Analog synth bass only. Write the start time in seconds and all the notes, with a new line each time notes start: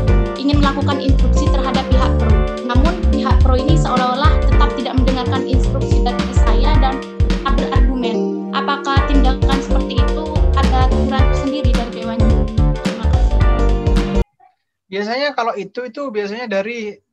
0.08 G1
0.54 G1
0.64 G2
0.81 G2
1.09 G1
1.20 A#1
1.74 C2
1.92 C2
2.03 D2
2.76 C2
3.03 C2
3.31 D2
3.41 D2
3.69 D3
4.25 D2
4.42 G#1
4.52 G1
4.98 G1
5.09 G2
5.26 G2
5.54 G1
5.65 A#1
6.20 C2
6.37 C2
6.47 F1
7.20 F1
7.49 F1
7.76 G1
8.97 G1
9.43 F1
9.53 G1
9.70 G1
9.98 G1
10.26 D2
10.36 D2
10.64 A#1
10.91 D2
11.19 D2
11.65 C2
12.03 C2
12.20 C2
12.30 D2
12.58 D3
13.04 D2
13.14 A1
13.31 G#1
13.41 G1
13.87 F1
13.97 G1
14.15 G1